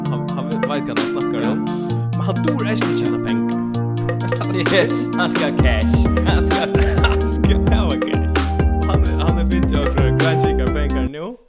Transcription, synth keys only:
Already playing: D3 F3 A3 D4 F4
0.05 D3
0.28 F3
0.52 A3
0.74 D4
0.98 F4
1.21 D4
1.44 A3
1.67 F3
1.90 A#2
2.13 F3
2.36 A#3
2.59 D4
2.82 F4
3.05 D4
3.28 A#3
3.52 F3
3.75 A#2
3.98 F3
4.21 A#3
4.44 D4
4.67 F4
4.90 D4
5.13 A#3
5.36 F3
5.59 G3
5.82 A#3
6.05 D#4
6.28 G4
6.51 G5
6.75 G4
6.98 D#4
7.21 A#3
7.44 G3
7.67 A#3
7.90 D#4
8.13 G4
8.37 G5
8.59 G4
8.82 D#4
9.05 A#3
9.28 G3
9.52 C4
9.74 E4
9.98 G4
10.21 G5
10.44 G4
10.67 E4
10.90 C4

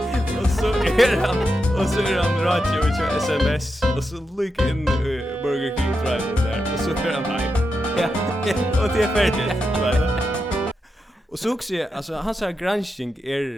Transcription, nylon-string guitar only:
Already playing: C#3 G3 B3 F4
0.28 G3 B3 F4
0.45 G#2
0.73 G3 B3 F4
1.05 C3 G3 B3 E4
1.33 G3 B3 E4
1.64 G2
1.80 G3 B3 E4
2.05 G3 B3 E4
2.23 C3 G3 B3 E4
2.64 G3 B3 E4
2.82 G2
3.10 G3 B3 E4
3.40 G3 B3 C4
3.82 G3 B3 C4
4.59 G3 B3 C4
4.87 G3 B3 C4
5.77 D#3 G3 A#3 D4
6.06 G3 A#3 D4
6.38 A#2
6.53 G3 A#3 D4
6.80 G3 A#3 D4
6.97 D#3
7.25 G3 A#3 D4
7.56 A#2
7.71 G3 A#3 D4
7.97 E3 A3 C4
8.15 F#2
8.57 E3 A3 C4
8.74 F#2
9.03 E3 A3 C4
9.33 B2 F#3 A3 D#4
9.75 F#3 A3 D#4
9.93 F#2
10.21 F#3 A3 D#4
10.52 E3 B3 D4 G4

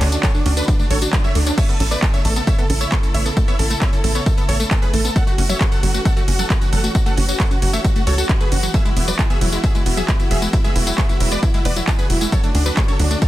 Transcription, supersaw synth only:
0.01 D4
0.12 D4
0.23 A4 C#5
0.34 D4
0.46 D4
0.57 D4 B4
0.68 D4
0.79 D4
0.91 A4 C#5
1.02 D4
1.13 D4
1.24 C#5 E5
1.35 D4
1.46 D4
1.58 C#5 E5
1.69 A4
1.80 A4
1.91 B4 D5
2.02 A4
2.14 C#5 E5
2.25 A4
2.36 A4
2.47 C#5 E5
2.58 A4
2.70 A4
2.81 C#5 E5
2.92 A4
3.03 A4
3.14 C#5 E5
3.25 A4
3.37 A4
3.48 C#5 E5
3.59 A4
3.70 A4
3.81 C#5 E5
3.93 A4
4.04 A4
4.15 A4 C#5
4.26 A4
4.37 A4
4.48 A4 C#5
4.60 A4
4.71 A4
4.82 G#4 B4
4.93 A4
5.04 A4
5.16 A4 F#5
5.27 F#4
5.38 F#4
5.49 C#5 E5
5.60 F#4
5.72 A4 F#5
5.83 F#4
5.94 F#4
6.05 A4 F#5
6.17 F#4
6.28 F#4
6.39 A4 F#5
6.50 F#4
6.61 F#4
6.72 A4 F#5
6.84 F#4
6.95 F#4
7.06 A4 F#5
7.17 F#4
7.29 F#4
7.40 A4 F#5
7.51 F#4
7.62 F#4
7.73 C#5 E5
7.85 F#4
7.96 F#4
8.07 A4 C#5
8.18 F#4
8.29 F#4
8.41 G#4 B4
8.52 F#4
8.63 F#4
8.74 G#4 E5
8.85 E4
8.96 E4
9.08 B4 D5
9.19 E4
9.30 G#4 E5
9.41 E4
9.52 E4
9.64 G#4 E5
9.75 E4
9.86 E4
9.97 G#4 E5
10.08 E4
10.20 E4
10.31 G#4 E5
10.42 E4
10.53 E4
10.64 G#4 E5
10.76 E4
10.87 E4
10.98 G#4 E5
11.09 E4
11.20 E4
11.32 B4 D5
11.43 E4
11.54 E4
11.65 B4 D5
11.76 E4
11.88 E4
11.99 G#4 B4
12.10 E4
12.21 E4
12.32 A4 C#5
12.43 D4
12.55 D4
12.66 D4 B4
12.77 D4
12.88 A4 C#5
12.99 D4
13.11 D4
13.22 A4 C#5

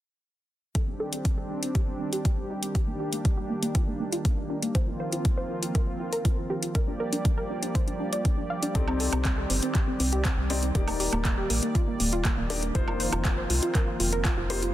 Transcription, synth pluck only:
0.75 A4
0.88 C4
1.00 A4
1.13 C4
1.25 C4
1.38 A4
1.50 C4
1.63 C4
1.75 G4
1.88 C4
2.00 C4
2.13 G4
2.25 C4
2.38 C4
2.50 D#4
2.63 C4
2.75 G4
2.88 A#3
3.00 G4
3.13 A#3
3.25 A#3
3.37 G4
3.50 A#3
3.63 A#3
3.75 F4
3.87 A#3
4.00 A#3
4.12 F4
4.25 A#3
4.37 A#3
4.50 D4
4.62 A#3
4.75 C5
4.88 F4
5.00 C5
5.13 F4
5.25 F4
5.37 C5
5.50 F4
5.63 F4
5.75 A#4
5.88 F4
6.00 F4
6.13 A#4
6.25 F4
6.38 F4
6.50 G4
6.63 F4
6.75 A#4
6.88 D4
7.00 A#4
7.13 D4
7.25 D4
7.38 A#4
7.50 D4
7.63 D4
7.75 C5
7.88 D4
8.00 D4
8.13 D5
8.25 D4
8.38 D4
8.50 F5
8.63 D4
8.75 A4
8.88 C4
9.00 A4
9.13 C4
9.25 C4
9.38 A4
9.50 C4
9.63 C4
9.75 G4
9.88 C4
10.00 C4
10.13 G4
10.25 C4
10.38 C4
10.50 D#4
10.62 C4
10.75 G4
10.87 A#3
11.00 G4
11.12 A#3
11.25 A#3
11.38 G4
11.50 A#3
11.63 A#3
11.75 F4
11.88 A#3
12.00 A#3
12.13 F4
12.25 A#3
12.38 A#3
12.50 D4
12.63 A#3
12.75 C5
12.88 F4
13.00 C5
13.13 F4
13.25 F4
13.38 C5
13.50 F4
13.63 F4
13.75 A#4
13.88 F4
14.00 F4
14.13 A#4
14.25 F4
14.38 F4
14.50 G4
14.63 F4

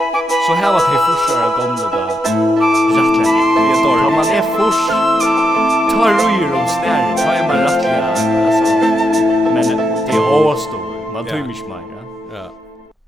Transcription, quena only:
0.14 D6
0.30 B5
0.63 E6 F6
2.61 D6
2.94 D6
3.25 B5
3.39 C6
4.09 A5
4.56 E6
4.89 E6 F6
5.20 D6
6.05 C6
6.53 A5
6.85 A5
7.16 G5
7.49 F5
7.83 G5
7.99 A5
10.12 C6

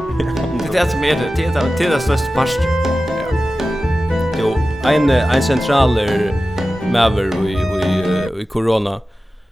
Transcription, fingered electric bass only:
0.10 B1
0.82 A1
1.34 E2
2.07 A1
2.59 E2
3.31 A1
3.83 E2
4.55 A1
5.07 E2
5.79 B1
6.31 F#2
7.03 B1
7.55 F#2

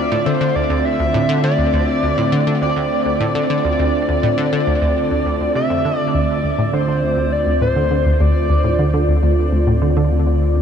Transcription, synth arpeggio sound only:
0.12 A2
0.26 D3
0.41 D3
0.56 D2
0.70 D2
1.00 D2
1.14 A2
1.29 D3
1.44 D3
1.58 D2
1.73 D2
2.03 D2
2.18 A2
2.32 D3
2.47 D3
2.62 D2
2.76 D2
3.06 D2
3.21 A2
3.35 D3
3.50 D3
3.65 D2
3.79 D2
4.09 D2
4.23 A2
4.38 D3
4.53 D3
4.67 D2
4.82 D2
5.11 D2
5.26 D2
5.41 D2
5.55 C3
5.70 F2
5.85 D3
6.14 D2
6.44 D2
6.59 A2
6.73 D3
6.88 D3
7.03 D2
7.17 D2
7.46 D2
7.61 A2
7.76 D3
7.91 D3
8.06 D2
8.20 D2
8.50 D2
8.64 A2
8.79 D3
8.94 D3
9.08 D2
9.23 D2
9.52 D2
9.67 A2
9.82 D3
9.97 D3
10.11 D2
10.26 D2
10.56 D2

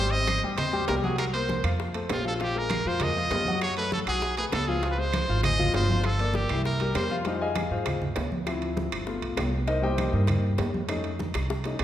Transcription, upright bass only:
Already playing: G#1
0.42 D#2
0.88 C2
1.63 F2
2.09 A#1
2.85 F2
3.30 F#2
4.06 B1
4.52 C#2
5.28 G#1
5.73 G1
6.50 C2
6.95 F2
7.71 G#2
8.16 D2
8.92 G1
9.22 B1
9.37 C2
10.13 G2
10.58 F2
11.34 C2
11.79 A#1

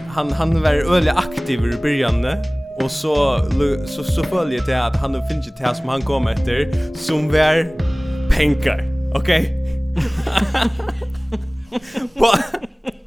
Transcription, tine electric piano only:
Already playing: C2 A#2 E3 E6
0.30 G3
0.66 C4
1.01 F4
1.37 G#4
1.72 D#5
2.08 C2
2.43 D#2
2.79 D3
3.16 G3
3.52 C4
3.87 C5
4.22 D#5
4.60 E6
4.94 C2
5.31 A#2
5.67 E3
6.02 G3
6.37 C4
6.73 F4
7.09 G#4
7.43 D#5
7.73 A#2 E3
7.81 G3 C4

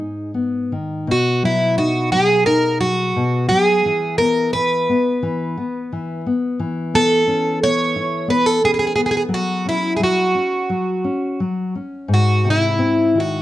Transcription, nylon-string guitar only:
Already playing: G#2 D#4
0.34 B3
0.72 D#3
1.07 B2
1.43 F#3
1.78 D#4
2.12 F#3
2.47 D#4
2.81 F#3
3.16 B2
3.50 F#3
3.86 E3
4.19 B3
4.54 E3
4.89 B3
5.23 E3
5.57 B3
5.93 E3
6.27 B3
6.60 E3
6.94 B3
7.28 C#4
7.63 B3
7.96 E4
8.28 B3
8.64 C#4
8.96 B3
9.29 F#3
9.66 C#4
9.99 F#3
10.35 C#4
10.70 F#3
11.04 C#4
11.40 F#3
11.75 C#4
12.08 G#2
12.44 C3
12.79 C4
13.15 D#3

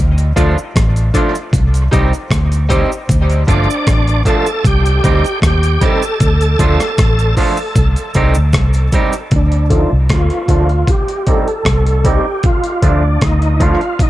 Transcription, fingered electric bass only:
0.00 D2
0.37 D2
0.76 A1
1.53 C2
1.93 C2
2.31 D2
3.10 D2
3.48 G1
3.88 A1
4.65 C2
5.05 D2
5.43 D#2
6.21 D2
6.60 D2
6.99 A1
7.76 C2
8.16 C2
8.37 D2
8.54 C2
9.32 D2
9.93 C2
10.10 D2
10.49 D2
11.65 C2
12.83 D2
13.22 D2

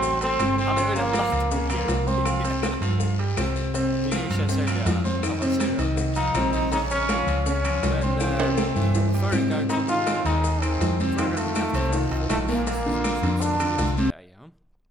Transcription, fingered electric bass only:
Already playing: A1
0.39 G1
1.32 C#2
1.88 C2
2.81 G2
3.37 C2
4.30 G2
4.85 F2
5.78 C2
6.34 A#1
7.27 C#2
7.83 C2
8.76 G2
9.31 G#2
10.25 D#2
10.81 F2
11.73 C2
12.11 C2
12.29 A#1
13.22 F2
13.78 C2

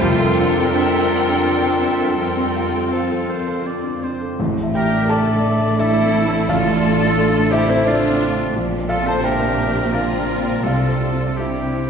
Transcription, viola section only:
0.03 C4 F4
0.38 D4
0.73 E5
1.09 F4
1.45 C4 D4
1.81 E5
2.17 C4 F4
4.74 G4
5.10 A4
5.80 E4
6.49 F4
7.51 E4
7.69 C4
7.86 D4
8.90 F4
9.06 A4
9.24 G4
9.94 F4
10.64 F4
11.38 E4

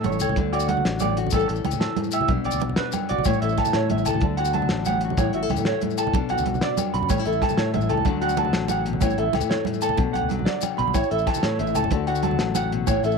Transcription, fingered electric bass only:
0.05 A1
0.20 C#2
0.29 C#2
0.36 D2
0.85 A1
1.32 A1
1.49 A1
1.65 C#2
1.73 A2
2.29 B1
2.45 B1
2.53 D2
2.62 B1
3.11 B1
3.18 B1
3.26 A1
3.42 A1
3.74 A2
3.90 A1
4.06 C#2
4.14 A1
4.21 D2
4.71 A1
5.17 A1
5.34 A1
5.50 C#2
5.58 A2
6.13 B1
6.31 B1
6.39 D2
6.46 B1
6.94 B1
7.01 F#2
7.10 A1
7.26 A1
7.58 A2
7.74 A1
7.91 C#2
8.00 C#2
8.05 D2
8.54 A1
9.02 A1
9.18 A1
9.33 C#2
9.41 A2
9.98 B1
10.14 B1
10.23 D2
10.31 B1
10.79 B1
10.87 B1
10.95 A1
11.11 A1
11.44 A2
11.59 A1
11.75 C#2
11.83 F#1
11.91 D2
12.39 A1
12.88 A1
13.03 A1

